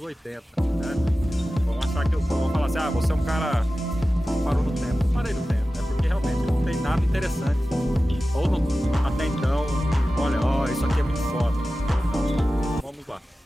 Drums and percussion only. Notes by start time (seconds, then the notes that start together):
0.58 kick
0.73 high conga
0.83 open hi-hat
0.97 low conga
1.07 kick
1.22 low conga
1.32 open hi-hat
1.46 high conga
1.57 kick
1.81 open hi-hat, high conga
2.06 kick
2.20 high conga
2.30 open hi-hat
2.55 kick
2.69 high conga
2.80 open hi-hat
2.94 low conga
3.03 kick, high conga
3.18 low conga
3.29 open hi-hat
3.42 high conga
3.53 kick
3.78 open hi-hat, high conga
4.02 kick
4.16 high conga
4.27 open hi-hat
4.52 kick
4.65 high conga
4.76 open hi-hat
4.91 low conga
5.01 kick, high conga
5.15 low conga
5.25 open hi-hat
5.40 high conga
5.50 kick
5.74 open hi-hat, high conga
5.99 kick
6.13 high conga
6.24 open hi-hat
6.48 kick
6.62 high conga
6.73 open hi-hat
6.88 low conga
6.97 kick, high conga
7.12 low conga
7.22 open hi-hat
7.36 high conga
7.47 kick
7.71 open hi-hat, high conga
7.96 kick
8.10 high conga
8.21 open hi-hat
8.45 kick, closed hi-hat
8.59 high conga
8.70 open hi-hat
8.83 closed hi-hat, low conga
8.94 kick, clap, closed hi-hat, high conga
9.09 low conga
9.19 open hi-hat
9.33 closed hi-hat, high conga
9.44 kick, closed hi-hat
9.58 closed hi-hat
9.68 open hi-hat, high conga
9.82 closed hi-hat
9.93 kick, clap, closed hi-hat
10.07 high conga
10.17 open hi-hat
10.31 closed hi-hat
10.42 kick, closed hi-hat
10.56 high conga
10.66 open hi-hat
10.81 closed hi-hat, low conga
10.91 kick, clap, closed hi-hat, high conga
11.05 low conga
11.16 open hi-hat
11.29 closed hi-hat, high conga
11.40 kick, closed hi-hat
11.54 closed hi-hat
11.64 open hi-hat, high conga
11.79 closed hi-hat
11.89 kick, clap, closed hi-hat
12.04 high conga
12.14 open hi-hat
12.28 closed hi-hat
12.38 kick, closed hi-hat
12.53 high conga
12.63 open hi-hat
12.77 closed hi-hat, low conga